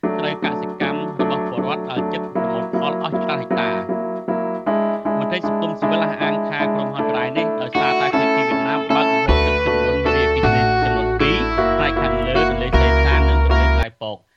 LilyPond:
<<
  \new Staff \with { instrumentName = "Electric slide guitar" } { \time 6/8 \key d \major \tempo 4. = 52 r2. | r2. | r2. | r4 fis'8 a'4 a'8 |
b'4 a'8 fis'4 e'8~ | e'4 fis'8 ais'4 ais'8 | }
  \new Staff \with { instrumentName = "Grand piano" } { \time 6/8 \key d \major <fis a d'>8 <fis a d'>8 <fis a d'>8 <fis a d'>8 <fis a d'>8 <fis a d'>8 | <fis ais e'>8 <fis ais e'>8 <fis ais e'>8 <fis ais e'>8 <fis ais e'>8 <fis ais e'>8 | <gis d' e'>8 <gis d' e'>8 <gis d' e'>8 <gis d' e'>8 <gis d' e'>8 <gis d' e'>8 | <a d' e'>8 <a d' e'>8 <a d' e'>8 <a cis' e'>8 <a cis' e'>8 <a cis' e'>8 |
<a d' fis'>8 <a d' fis'>8 <a d' fis'>8 <a d' fis'>8 <a d' fis'>8 <a d' fis'>8 | <ais e' fis'>8 <ais e' fis'>8 <ais e' fis'>8 <ais e' fis'>8 <ais e' fis'>8 <ais e' fis'>8 | }
  \new Staff \with { instrumentName = "Upright bass" } { \clef bass \time 6/8 \key d \major r2. | r2. | r2. | r2. |
d,4. a,,4. | fis,,4. cis,4. | }
>>